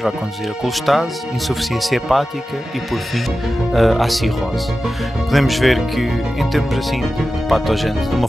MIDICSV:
0, 0, Header, 1, 13, 480
1, 0, Start_track
1, 0, Key_signature, -5, "minor"
1, 0, Tempo, 625000
1, 1071, Time_signature, 6, 3, 24, 8
1, 6341, End_track
2, 0, Start_track
2, 0, Title_t, "Felt piano"
2, 0, Program_c, 0, 0
2, 0, Control_c, 0, 64, 127
2, 0, Note_on_c, 0, 82, 41
2, 84, Note_off_c, 0, 82, 0
2, 1318, Note_on_c, 0, 73, 26
2, 1321, Note_on_c, 0, 85, 39
2, 2483, Note_off_c, 0, 73, 0
2, 2485, Note_off_c, 0, 85, 0
2, 2525, Control_c, 0, 64, 0
2, 2667, Control_c, 0, 64, 127
2, 2985, Note_on_c, 0, 87, 45
2, 3719, Note_on_c, 0, 85, 44
2, 4397, Note_off_c, 0, 87, 0
2, 4916, Note_on_c, 0, 82, 45
2, 5124, Note_off_c, 0, 85, 0
2, 5404, Control_c, 0, 64, 0
2, 5540, Control_c, 0, 64, 127
2, 6322, Note_off_c, 0, 82, 0
2, 6341, End_track
3, 0, Start_track
3, 0, Title_t, "Violin section"
3, 0, Program_c, 1, 48
3, 2517, Note_on_c, 1, 77, 68
3, 5363, Note_off_c, 1, 77, 0
3, 5391, Note_on_c, 1, 78, 69
3, 6341, Note_off_c, 1, 78, 0
3, 6341, End_track
4, 0, Start_track
4, 0, Title_t, "Violin section"
4, 0, Program_c, 2, 48
4, 0, Note_on_c, 2, 70, 60
4, 0, Note_on_c, 2, 78, 54
4, 2324, Note_off_c, 2, 78, 0
4, 2325, Note_off_c, 2, 70, 0
4, 2510, Note_on_c, 2, 73, 77
4, 2558, Note_off_c, 2, 73, 0
4, 2641, Note_on_c, 2, 71, 49
4, 2687, Note_off_c, 2, 71, 0
4, 2759, Note_on_c, 2, 73, 45
4, 2805, Note_off_c, 2, 73, 0
4, 2882, Note_on_c, 2, 73, 76
4, 2928, Note_off_c, 2, 73, 0
4, 2996, Note_on_c, 2, 71, 49
4, 3043, Note_off_c, 2, 71, 0
4, 3125, Note_on_c, 2, 73, 48
4, 3170, Note_off_c, 2, 73, 0
4, 3236, Note_on_c, 2, 73, 69
4, 3283, Note_off_c, 2, 73, 0
4, 3352, Note_on_c, 2, 71, 56
4, 3400, Note_off_c, 2, 71, 0
4, 3477, Note_on_c, 2, 73, 54
4, 3524, Note_off_c, 2, 73, 0
4, 3593, Note_on_c, 2, 73, 79
4, 3640, Note_off_c, 2, 73, 0
4, 3717, Note_on_c, 2, 71, 64
4, 3763, Note_off_c, 2, 71, 0
4, 3848, Note_on_c, 2, 73, 60
4, 3892, Note_off_c, 2, 73, 0
4, 3969, Note_on_c, 2, 73, 68
4, 4014, Note_off_c, 2, 73, 0
4, 4089, Note_on_c, 2, 71, 47
4, 4133, Note_off_c, 2, 71, 0
4, 4201, Note_on_c, 2, 73, 48
4, 4247, Note_off_c, 2, 73, 0
4, 4324, Note_on_c, 2, 73, 68
4, 4369, Note_off_c, 2, 73, 0
4, 4432, Note_on_c, 2, 71, 53
4, 4480, Note_off_c, 2, 71, 0
4, 4555, Note_on_c, 2, 73, 51
4, 4602, Note_off_c, 2, 73, 0
4, 4675, Note_on_c, 2, 73, 64
4, 4722, Note_off_c, 2, 73, 0
4, 4791, Note_on_c, 2, 71, 52
4, 4839, Note_off_c, 2, 71, 0
4, 4912, Note_on_c, 2, 73, 59
4, 4959, Note_off_c, 2, 73, 0
4, 5017, Note_on_c, 2, 73, 75
4, 5068, Note_off_c, 2, 73, 0
4, 5145, Note_on_c, 2, 71, 63
4, 5194, Note_off_c, 2, 71, 0
4, 5270, Note_on_c, 2, 73, 60
4, 5318, Note_off_c, 2, 73, 0
4, 5384, Note_on_c, 2, 75, 75
4, 5433, Note_off_c, 2, 75, 0
4, 5505, Note_on_c, 2, 73, 55
4, 5554, Note_off_c, 2, 73, 0
4, 5633, Note_on_c, 2, 75, 45
4, 5681, Note_off_c, 2, 75, 0
4, 5757, Note_on_c, 2, 75, 76
4, 5804, Note_off_c, 2, 75, 0
4, 5871, Note_on_c, 2, 73, 48
4, 5919, Note_off_c, 2, 73, 0
4, 5980, Note_on_c, 2, 75, 43
4, 6030, Note_off_c, 2, 75, 0
4, 6104, Note_on_c, 2, 75, 75
4, 6153, Note_off_c, 2, 75, 0
4, 6227, Note_on_c, 2, 73, 59
4, 6276, Note_off_c, 2, 73, 0
4, 6341, End_track
5, 0, Start_track
5, 0, Title_t, "Viola section"
5, 0, Program_c, 3, 48
5, 0, Note_on_c, 3, 70, 54
5, 101, Note_on_c, 3, 63, 60
5, 151, Note_off_c, 3, 63, 0
5, 471, Note_on_c, 3, 58, 45
5, 519, Note_off_c, 3, 58, 0
5, 586, Note_on_c, 3, 63, 54
5, 635, Note_off_c, 3, 63, 0
5, 709, Note_on_c, 3, 58, 43
5, 757, Note_off_c, 3, 58, 0
5, 826, Note_on_c, 3, 54, 42
5, 875, Note_off_c, 3, 54, 0
5, 951, Note_on_c, 3, 58, 39
5, 999, Note_off_c, 3, 58, 0
5, 1062, Note_on_c, 3, 63, 49
5, 1112, Note_off_c, 3, 63, 0
5, 1192, Note_on_c, 3, 58, 29
5, 1240, Note_off_c, 3, 58, 0
5, 1554, Note_on_c, 3, 63, 45
5, 1601, Note_off_c, 3, 63, 0
5, 1910, Note_on_c, 3, 58, 31
5, 1958, Note_off_c, 3, 58, 0
5, 2031, Note_on_c, 3, 63, 37
5, 2079, Note_off_c, 3, 63, 0
5, 2157, Note_on_c, 3, 58, 32
5, 2203, Note_off_c, 3, 58, 0
5, 2273, Note_on_c, 3, 54, 35
5, 2320, Note_off_c, 3, 54, 0
5, 2324, Note_off_c, 3, 70, 0
5, 2396, Note_on_c, 3, 58, 31
5, 2443, Note_off_c, 3, 58, 0
5, 2517, Note_on_c, 3, 70, 73
5, 2563, Note_off_c, 3, 70, 0
5, 2634, Note_on_c, 3, 70, 51
5, 2681, Note_off_c, 3, 70, 0
5, 2753, Note_on_c, 3, 70, 53
5, 2800, Note_off_c, 3, 70, 0
5, 2874, Note_on_c, 3, 70, 67
5, 2922, Note_off_c, 3, 70, 0
5, 2995, Note_on_c, 3, 70, 51
5, 3042, Note_off_c, 3, 70, 0
5, 3120, Note_on_c, 3, 70, 48
5, 3166, Note_off_c, 3, 70, 0
5, 3229, Note_on_c, 3, 70, 60
5, 3278, Note_off_c, 3, 70, 0
5, 3351, Note_on_c, 3, 70, 59
5, 3399, Note_off_c, 3, 70, 0
5, 3472, Note_on_c, 3, 70, 55
5, 3520, Note_off_c, 3, 70, 0
5, 3592, Note_on_c, 3, 70, 72
5, 3639, Note_off_c, 3, 70, 0
5, 3709, Note_on_c, 3, 70, 59
5, 3757, Note_off_c, 3, 70, 0
5, 3831, Note_on_c, 3, 70, 51
5, 3879, Note_off_c, 3, 70, 0
5, 3948, Note_on_c, 3, 70, 62
5, 3997, Note_off_c, 3, 70, 0
5, 4069, Note_on_c, 3, 70, 49
5, 4117, Note_off_c, 3, 70, 0
5, 4194, Note_on_c, 3, 70, 56
5, 4241, Note_off_c, 3, 70, 0
5, 4311, Note_on_c, 3, 70, 66
5, 4359, Note_off_c, 3, 70, 0
5, 4434, Note_on_c, 3, 70, 50
5, 4481, Note_off_c, 3, 70, 0
5, 4550, Note_on_c, 3, 70, 54
5, 4598, Note_off_c, 3, 70, 0
5, 4672, Note_on_c, 3, 70, 65
5, 4720, Note_off_c, 3, 70, 0
5, 4794, Note_on_c, 3, 70, 54
5, 4841, Note_off_c, 3, 70, 0
5, 4909, Note_on_c, 3, 70, 48
5, 4958, Note_off_c, 3, 70, 0
5, 5029, Note_on_c, 3, 70, 58
5, 5077, Note_off_c, 3, 70, 0
5, 5154, Note_on_c, 3, 70, 57
5, 5201, Note_off_c, 3, 70, 0
5, 5271, Note_on_c, 3, 70, 59
5, 5319, Note_off_c, 3, 70, 0
5, 5392, Note_on_c, 3, 70, 71
5, 5440, Note_off_c, 3, 70, 0
5, 5515, Note_on_c, 3, 70, 44
5, 5562, Note_off_c, 3, 70, 0
5, 5632, Note_on_c, 3, 70, 50
5, 5680, Note_off_c, 3, 70, 0
5, 5753, Note_on_c, 3, 70, 76
5, 5801, Note_off_c, 3, 70, 0
5, 5876, Note_on_c, 3, 70, 52
5, 5923, Note_off_c, 3, 70, 0
5, 5994, Note_on_c, 3, 70, 52
5, 6042, Note_off_c, 3, 70, 0
5, 6107, Note_on_c, 3, 70, 68
5, 6156, Note_off_c, 3, 70, 0
5, 6226, Note_on_c, 3, 70, 51
5, 6275, Note_off_c, 3, 70, 0
5, 6341, End_track
6, 0, Start_track
6, 0, Title_t, "French horn section"
6, 0, Program_c, 4, 60
6, 2506, Note_on_c, 4, 65, 98
6, 3198, Note_off_c, 4, 65, 0
6, 3230, Note_on_c, 4, 63, 87
6, 3465, Note_off_c, 4, 63, 0
6, 3469, Note_on_c, 4, 61, 77
6, 3950, Note_off_c, 4, 61, 0
6, 3958, Note_on_c, 4, 58, 82
6, 4190, Note_on_c, 4, 63, 93
6, 4194, Note_off_c, 4, 58, 0
6, 4670, Note_off_c, 4, 63, 0
6, 4674, Note_on_c, 4, 61, 88
6, 5389, Note_on_c, 4, 63, 92
6, 5392, Note_off_c, 4, 61, 0
6, 6109, Note_on_c, 4, 61, 88
6, 6110, Note_off_c, 4, 63, 0
6, 6341, Note_off_c, 4, 61, 0
6, 6341, End_track
7, 0, Start_track
7, 0, Title_t, "Analog synth bass"
7, 0, Program_c, 5, 38
7, 2509, Note_on_c, 5, 46, 90
7, 2582, Note_off_c, 5, 46, 0
7, 2631, Note_on_c, 5, 58, 68
7, 2703, Note_off_c, 5, 58, 0
7, 2756, Note_on_c, 5, 46, 68
7, 2826, Note_off_c, 5, 46, 0
7, 2873, Note_on_c, 5, 46, 86
7, 2945, Note_off_c, 5, 46, 0
7, 2996, Note_on_c, 5, 58, 65
7, 3067, Note_off_c, 5, 58, 0
7, 3112, Note_on_c, 5, 58, 65
7, 3183, Note_off_c, 5, 58, 0
7, 3236, Note_on_c, 5, 46, 86
7, 3306, Note_off_c, 5, 46, 0
7, 3358, Note_on_c, 5, 46, 62
7, 3428, Note_off_c, 5, 46, 0
7, 3477, Note_on_c, 5, 46, 63
7, 3547, Note_off_c, 5, 46, 0
7, 3594, Note_on_c, 5, 46, 88
7, 3665, Note_off_c, 5, 46, 0
7, 3717, Note_on_c, 5, 58, 65
7, 3787, Note_off_c, 5, 58, 0
7, 3835, Note_on_c, 5, 58, 61
7, 3906, Note_off_c, 5, 58, 0
7, 3954, Note_on_c, 5, 46, 88
7, 4025, Note_off_c, 5, 46, 0
7, 4070, Note_on_c, 5, 58, 69
7, 4142, Note_off_c, 5, 58, 0
7, 4191, Note_on_c, 5, 46, 67
7, 4263, Note_off_c, 5, 46, 0
7, 4313, Note_on_c, 5, 46, 90
7, 4384, Note_off_c, 5, 46, 0
7, 4433, Note_on_c, 5, 58, 64
7, 4504, Note_off_c, 5, 58, 0
7, 4554, Note_on_c, 5, 58, 66
7, 4625, Note_off_c, 5, 58, 0
7, 4672, Note_on_c, 5, 46, 83
7, 4743, Note_off_c, 5, 46, 0
7, 4790, Note_on_c, 5, 46, 66
7, 4862, Note_off_c, 5, 46, 0
7, 4911, Note_on_c, 5, 46, 64
7, 4983, Note_off_c, 5, 46, 0
7, 5030, Note_on_c, 5, 46, 94
7, 5102, Note_off_c, 5, 46, 0
7, 5150, Note_on_c, 5, 58, 62
7, 5222, Note_off_c, 5, 58, 0
7, 5272, Note_on_c, 5, 58, 66
7, 5343, Note_off_c, 5, 58, 0
7, 5391, Note_on_c, 5, 39, 93
7, 5463, Note_off_c, 5, 39, 0
7, 5509, Note_on_c, 5, 51, 66
7, 5581, Note_off_c, 5, 51, 0
7, 5627, Note_on_c, 5, 39, 66
7, 5700, Note_off_c, 5, 39, 0
7, 5747, Note_on_c, 5, 39, 93
7, 5820, Note_off_c, 5, 39, 0
7, 5867, Note_on_c, 5, 51, 66
7, 5940, Note_off_c, 5, 51, 0
7, 5988, Note_on_c, 5, 51, 68
7, 6061, Note_off_c, 5, 51, 0
7, 6109, Note_on_c, 5, 39, 86
7, 6181, Note_off_c, 5, 39, 0
7, 6228, Note_on_c, 5, 39, 64
7, 6301, Note_off_c, 5, 39, 0
7, 6341, End_track
8, 0, Start_track
8, 0, Title_t, "Cello section"
8, 0, Program_c, 6, 48
8, 101, Note_on_c, 6, 51, 66
8, 151, Note_off_c, 6, 51, 0
8, 469, Note_on_c, 6, 51, 42
8, 517, Note_off_c, 6, 51, 0
8, 587, Note_on_c, 6, 51, 63
8, 636, Note_off_c, 6, 51, 0
8, 709, Note_on_c, 6, 51, 41
8, 757, Note_off_c, 6, 51, 0
8, 827, Note_on_c, 6, 51, 39
8, 876, Note_off_c, 6, 51, 0
8, 949, Note_on_c, 6, 51, 38
8, 997, Note_off_c, 6, 51, 0
8, 1073, Note_on_c, 6, 51, 47
8, 1121, Note_off_c, 6, 51, 0
8, 1198, Note_on_c, 6, 51, 36
8, 1244, Note_off_c, 6, 51, 0
8, 1550, Note_on_c, 6, 51, 47
8, 1598, Note_off_c, 6, 51, 0
8, 1912, Note_on_c, 6, 51, 32
8, 1959, Note_off_c, 6, 51, 0
8, 2031, Note_on_c, 6, 51, 44
8, 2079, Note_off_c, 6, 51, 0
8, 2145, Note_on_c, 6, 51, 31
8, 2194, Note_off_c, 6, 51, 0
8, 2268, Note_on_c, 6, 51, 31
8, 2316, Note_off_c, 6, 51, 0
8, 2385, Note_on_c, 6, 51, 34
8, 2434, Note_off_c, 6, 51, 0
8, 2505, Note_on_c, 6, 46, 64
8, 2554, Note_off_c, 6, 46, 0
8, 2634, Note_on_c, 6, 46, 49
8, 2681, Note_off_c, 6, 46, 0
8, 2749, Note_on_c, 6, 46, 56
8, 2797, Note_off_c, 6, 46, 0
8, 2870, Note_on_c, 6, 46, 67
8, 2918, Note_off_c, 6, 46, 0
8, 2987, Note_on_c, 6, 46, 49
8, 3035, Note_off_c, 6, 46, 0
8, 3109, Note_on_c, 6, 46, 51
8, 3158, Note_off_c, 6, 46, 0
8, 3224, Note_on_c, 6, 46, 72
8, 3273, Note_off_c, 6, 46, 0
8, 3350, Note_on_c, 6, 46, 51
8, 3398, Note_off_c, 6, 46, 0
8, 3472, Note_on_c, 6, 46, 48
8, 3520, Note_off_c, 6, 46, 0
8, 3588, Note_on_c, 6, 46, 69
8, 3637, Note_off_c, 6, 46, 0
8, 3708, Note_on_c, 6, 46, 54
8, 3756, Note_off_c, 6, 46, 0
8, 3827, Note_on_c, 6, 46, 51
8, 3876, Note_off_c, 6, 46, 0
8, 3948, Note_on_c, 6, 46, 68
8, 3996, Note_off_c, 6, 46, 0
8, 4070, Note_on_c, 6, 46, 46
8, 4118, Note_off_c, 6, 46, 0
8, 4188, Note_on_c, 6, 46, 57
8, 4237, Note_off_c, 6, 46, 0
8, 4307, Note_on_c, 6, 46, 75
8, 4356, Note_off_c, 6, 46, 0
8, 4431, Note_on_c, 6, 46, 55
8, 4479, Note_off_c, 6, 46, 0
8, 4554, Note_on_c, 6, 46, 53
8, 4601, Note_off_c, 6, 46, 0
8, 4670, Note_on_c, 6, 46, 68
8, 4718, Note_off_c, 6, 46, 0
8, 4791, Note_on_c, 6, 46, 50
8, 4839, Note_off_c, 6, 46, 0
8, 4912, Note_on_c, 6, 46, 52
8, 4960, Note_off_c, 6, 46, 0
8, 5031, Note_on_c, 6, 46, 65
8, 5079, Note_off_c, 6, 46, 0
8, 5155, Note_on_c, 6, 46, 49
8, 5202, Note_off_c, 6, 46, 0
8, 5272, Note_on_c, 6, 46, 59
8, 5319, Note_off_c, 6, 46, 0
8, 5394, Note_on_c, 6, 51, 72
8, 5441, Note_off_c, 6, 51, 0
8, 5518, Note_on_c, 6, 51, 54
8, 5564, Note_off_c, 6, 51, 0
8, 5636, Note_on_c, 6, 51, 58
8, 5683, Note_off_c, 6, 51, 0
8, 5755, Note_on_c, 6, 51, 79
8, 5802, Note_off_c, 6, 51, 0
8, 5872, Note_on_c, 6, 51, 57
8, 5919, Note_off_c, 6, 51, 0
8, 5992, Note_on_c, 6, 51, 56
8, 6040, Note_off_c, 6, 51, 0
8, 6109, Note_on_c, 6, 51, 81
8, 6157, Note_off_c, 6, 51, 0
8, 6231, Note_on_c, 6, 51, 54
8, 6279, Note_off_c, 6, 51, 0
8, 6341, End_track
9, 0, Start_track
9, 0, Title_t, "Double bass section"
9, 0, Program_c, 7, 48
9, 1077, Note_on_c, 7, 39, 47
9, 1186, Note_off_c, 7, 39, 0
9, 2509, Note_on_c, 7, 34, 74
9, 2557, Note_off_c, 7, 34, 0
9, 2752, Note_on_c, 7, 34, 51
9, 2800, Note_off_c, 7, 34, 0
9, 2989, Note_on_c, 7, 34, 53
9, 3038, Note_off_c, 7, 34, 0
9, 3226, Note_on_c, 7, 34, 69
9, 3275, Note_off_c, 7, 34, 0
9, 3461, Note_on_c, 7, 34, 53
9, 3511, Note_off_c, 7, 34, 0
9, 3708, Note_on_c, 7, 34, 53
9, 3756, Note_off_c, 7, 34, 0
9, 3947, Note_on_c, 7, 34, 67
9, 3996, Note_off_c, 7, 34, 0
9, 4189, Note_on_c, 7, 34, 50
9, 4237, Note_off_c, 7, 34, 0
9, 4428, Note_on_c, 7, 34, 51
9, 4477, Note_off_c, 7, 34, 0
9, 4672, Note_on_c, 7, 34, 69
9, 4720, Note_off_c, 7, 34, 0
9, 4910, Note_on_c, 7, 34, 54
9, 4958, Note_off_c, 7, 34, 0
9, 5149, Note_on_c, 7, 34, 55
9, 5198, Note_off_c, 7, 34, 0
9, 5390, Note_on_c, 7, 39, 72
9, 5438, Note_off_c, 7, 39, 0
9, 5631, Note_on_c, 7, 39, 58
9, 5679, Note_off_c, 7, 39, 0
9, 5869, Note_on_c, 7, 39, 56
9, 5917, Note_off_c, 7, 39, 0
9, 6106, Note_on_c, 7, 39, 80
9, 6155, Note_off_c, 7, 39, 0
9, 6341, End_track
10, 0, Start_track
10, 0, Title_t, "Sub bass"
10, 0, Program_c, 8, 38
10, 2512, Note_on_c, 8, 34, 74
10, 5397, Note_on_c, 8, 27, 70
10, 5409, Note_off_c, 8, 34, 0
10, 6341, Note_off_c, 8, 27, 0
10, 6341, End_track
11, 0, Start_track
11, 0, Title_t, "Impact"
11, 0, Program_c, 10, 103
11, 2513, Note_on_c, 10, 60, 70
11, 3952, Note_off_c, 10, 60, 0
11, 6341, End_track
12, 0, Start_track
12, 0, Title_t, "Reverse cymbal"
12, 0, Program_c, 11, 119
12, 1071, Note_on_c, 11, 60, 45
12, 2511, Note_off_c, 11, 60, 0
12, 6341, End_track
13, 0, Start_track
13, 0, Title_t, "Taiko and cinematic ensemble drums"
13, 2512, Note_on_c, 9, 41, 96
13, 2589, Note_off_c, 9, 41, 0
13, 2634, Note_on_c, 9, 45, 46
13, 2711, Note_off_c, 9, 45, 0
13, 2876, Note_on_c, 9, 41, 71
13, 2953, Note_off_c, 9, 41, 0
13, 3235, Note_on_c, 9, 41, 71
13, 3312, Note_off_c, 9, 41, 0
13, 3474, Note_on_c, 9, 45, 56
13, 3550, Note_off_c, 9, 45, 0
13, 3596, Note_on_c, 9, 41, 75
13, 3672, Note_off_c, 9, 41, 0
13, 3715, Note_on_c, 9, 45, 56
13, 3792, Note_off_c, 9, 45, 0
13, 3839, Note_on_c, 9, 45, 51
13, 3916, Note_off_c, 9, 45, 0
13, 3954, Note_on_c, 9, 41, 98
13, 4031, Note_off_c, 9, 41, 0
13, 4076, Note_on_c, 9, 45, 50
13, 4153, Note_off_c, 9, 45, 0
13, 4316, Note_on_c, 9, 41, 77
13, 4393, Note_off_c, 9, 41, 0
13, 4673, Note_on_c, 9, 41, 69
13, 4750, Note_off_c, 9, 41, 0
13, 4913, Note_on_c, 9, 45, 54
13, 4990, Note_off_c, 9, 45, 0
13, 5031, Note_on_c, 9, 41, 76
13, 5108, Note_off_c, 9, 41, 0
13, 5152, Note_on_c, 9, 45, 53
13, 5228, Note_off_c, 9, 45, 0
13, 5270, Note_on_c, 9, 45, 49
13, 5347, Note_off_c, 9, 45, 0
13, 5391, Note_on_c, 9, 41, 103
13, 5468, Note_off_c, 9, 41, 0
13, 5510, Note_on_c, 9, 45, 51
13, 5587, Note_off_c, 9, 45, 0
13, 5748, Note_on_c, 9, 41, 68
13, 5825, Note_off_c, 9, 41, 0
13, 6107, Note_on_c, 9, 41, 78
13, 6184, Note_off_c, 9, 41, 0
13, 6341, End_track
0, 0, End_of_file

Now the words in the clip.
vai conduzir a colestase, insuficiência hepática e por fim a cirrose. Podemos ver que em termos assim de, de patogênese, de uma